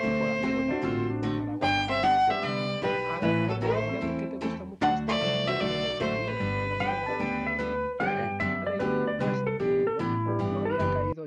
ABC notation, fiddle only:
X:1
M:4/4
L:1/8
Q:"Swing" 1/4=151
K:G
V:1 name="Fiddle"
c4- c z3 | g e f e d2 B2 | B A c2 z4 | f d2 e d2 c B- |
B6- B z | z8 | z8 |]